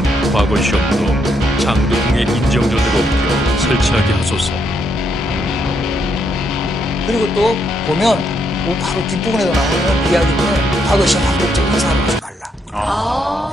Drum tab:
CC |x-x-x-x-|x-x-x---|x-x-----|--------|
RD |--------|--------|--------|--------|
SD |-o-o-o-o|-o-o-ooo|-o-oo---|--------|
T1 |--------|--------|-----o--|--------|
T2 |--------|--------|------o-|--------|
FT |--------|--------|-------o|--------|
BD |o-o-o-o-|o-o-o-o-|o-o-o-o-|--------|

CC |--------|--------|--------|x-------|
RD |--------|--------|--------|--x-x-x-|
SD |--------|--------|--------|-o-o-o-o|
T1 |--------|--------|--------|--------|
T2 |--------|--------|--------|--------|
FT |--------|--------|--------|--------|
BD |--------|--------|--------|o-o-o-o-|

CC |--------|
RD |x-x-x-x-|
SD |-o-o-o-o|
T1 |--------|
T2 |--------|
FT |--------|
BD |o-o-o-o-|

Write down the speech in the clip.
과거 시험도 장덕궁의 인정전으로 옮겨 설치하게 하소서. 그리고 또 보면 그 바로 뒷부분에도 나오는 이야기인데 과거 시험 합격자 인사하러 오지 말라.